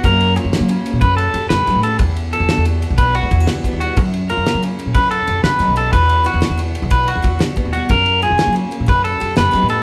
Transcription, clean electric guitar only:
\new Staff \with { instrumentName = "Clean electric guitar" } { \time 12/8 \key e \minor \tempo 4. = 122 ais'4 r2 b'8 a'4 b'4 a'8 | r4 a'4 r4 b'8 fis'4 r4 fis'8 | r4 ais'4 r4 b'8 a'4 b'4 a'8 | b'4 fis'4 r4 b'8 fis'4 r4 fis'8 |
ais'4 gis'4 r4 b'8 a'4 b'4 a'8 | }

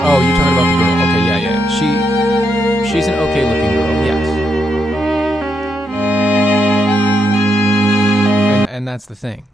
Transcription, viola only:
\new Staff \with { instrumentName = "Viola" } { \time 6/8 \key aes \major \tempo 4. = 42 c'4. bes4. | bes4. bes8 ees'8 des'8 | c'4. c'4. | }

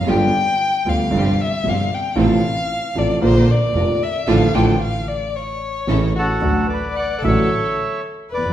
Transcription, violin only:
\new Staff \with { instrumentName = "Violin" } { \time 4/4 \key a \phrygian \tempo 4 = 113 g''4. f''4 e''8 f''8 g''8 | f''4. d''8 c''8 d''4 e''8 | f''8 g''8 f''8 d''8 cis''4. fis'8~ | \key d \major fis'8 b'8 d''8 a'4. r8 b'8 | }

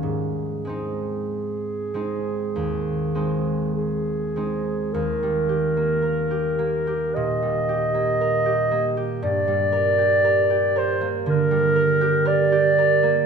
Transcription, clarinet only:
\new Staff \with { instrumentName = "Clarinet" } { \time 4/4 \key aes \major \tempo 4 = 56 aes'2. aes'4 | \key ees \major bes'2 ees''2 | d''4. c''8 bes'4 d''4 | }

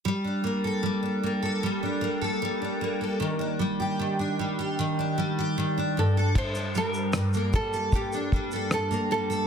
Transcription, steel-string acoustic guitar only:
\new Staff \with { instrumentName = "Steel-string acoustic guitar" } { \time 4/4 \key g \minor \tempo 4 = 76 g16 d'16 bes16 a'16 g16 d'16 bes16 a'16 g16 d'16 bes16 a'16 g16 d'16 bes16 a'16 | ees16 d'16 g16 g'16 ees16 d'16 g16 g'16 ees16 d'16 g16 g'16 ees16 d'16 g,16 a'16 | r16 d'16 g8 g,16 bes16 g16 a'16 g,16 d'16 g16 a'16 g,16 bes16 g16 a'16 | }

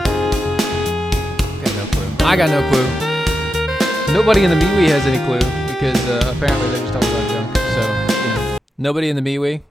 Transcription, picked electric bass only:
\new Staff \with { instrumentName = "Picked electric bass" } { \clef bass \time 4/4 \key ees \mixolydian \tempo 4 = 112 f,,8 r16 f,,16 r16 f,,16 f,8 f,,8 f,,8 r8 d,8 | ees,8 r16 ees,16 r16 ees,16 ees8 ees,8 ees,8 r8 d,8 | ees,8 r16 ees,16 r16 ees,16 ees8 ees,16 ees,16 r16 des,16 c,16 r16 des,16 ees,16 | aes,,8 r16 aes,,16 c,8 r8. bes,,16 r16 aes,,16 r8 c,8 | }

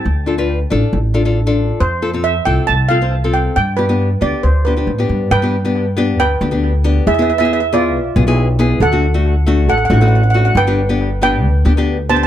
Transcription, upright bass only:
\new Staff \with { instrumentName = "Upright bass" } { \clef bass \time 4/4 \key g \mixolydian \tempo 4 = 137 d,4. a,,16 r16 a,,2 | f,4. c,16 r16 c,2 | g,4. d,16 r16 d,4 a,8 g,8 | g,2 d,8 d,4. |
e,2 b,,8 b,,4. | d,2 a,,8 a,,4. | g,,2 d,8 d,4. | }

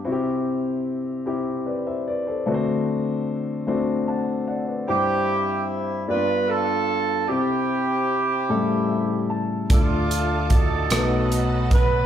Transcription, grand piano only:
<<
  \new Staff \with { instrumentName = "Grand piano" } { \time 6/8 \key c \major \tempo 4. = 50 << { r2 <b' d''>16 <c'' e''>16 <b' d''>16 <a' c''>16~ | <a' c''>16 r4. r16 <fis'' a''>8 <d'' fis''>16 <b' d''>16~ | <b' d''>16 r2 r8. | r2 e''8 a''8 |
r2. | } \\ { <c' e' fis' g'>4 r8 <c' e' g'>4 r8 | <a c' d' fis' b' c''>4 r8 <a c' d' fis' c''>4 r8 | <e' g' c''>4 r8 <bes b d' f' g' d''>4 r8 | <c' e' g'>4 r8 <cis g a e' a'>4 r8 |
<d' f' a'>4 r8 <a b dis' fis' a' b'>4 r8 | } >> }
  \new Staff \with { instrumentName = "Grand piano" } { \clef bass \time 6/8 \key c \major c4. r4. | d4. r4. | g,4. g,4. | c4. a,4. |
r4. b,4. | }
>>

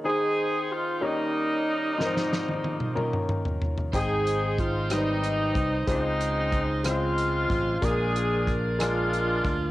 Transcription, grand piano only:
\new Staff \with { instrumentName = "Grand piano" } { \time 6/8 \key aes \major \tempo 4. = 62 <ees ees' aes' c''>4. <ees bes des' ees' g' des''>4. | <aes, f c' ees' f' bes' c''>4. <ees bes des' ees' f' bes'>4. | <aes, aes c' ees' c'' g''>4. <g c' ees' g' ces'' c''>4. | <des aes c' f' c''>4. <des aes c' f' c''>4. |
<bes, aes bes d' f' bes'>4. <aes bes d' f' aes'>4. | }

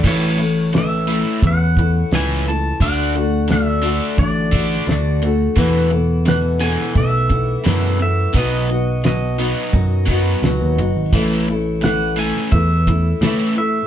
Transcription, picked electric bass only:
\new Staff \with { instrumentName = "Picked electric bass" } { \clef bass \time 4/4 \key a \major \tempo 4 = 87 a,,2 e,4 cis,4 | d,2 a,,4 d,4 | e,2 b,,4 fis,4 | b,,2 fis,4 cis,16 dis,16 fis,,16 gis,,16 |
a,,2 e,4 a,4 | }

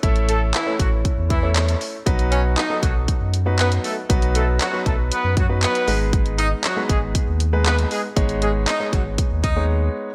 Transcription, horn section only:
\new Staff \with { instrumentName = "Horn section" } { \time 4/4 \key gis \phrygian \tempo 4 = 118 r8 <a a'>16 r16 <e e'>8 <fis fis'>16 r8. <e e'>8 r4 | r8 <cis' cis''>16 r16 <dis' dis''>8 <fis fis'>16 r4 r16 <b b'>16 r16 <a a'>16 r16 | r8 <a a'>16 r16 <fis fis'>8 <a a'>16 r16 <b b'>8 <fis fis'>16 r16 <b b'>8. r16 | r8 <dis' dis''>16 r16 <fis fis'>8 <gis gis'>16 r4 r16 <b b'>16 r16 <gis gis'>16 r16 |
r8 <gis gis'>16 r16 <dis' dis''>8 <fis fis'>16 r8. <dis' dis''>8 r4 | }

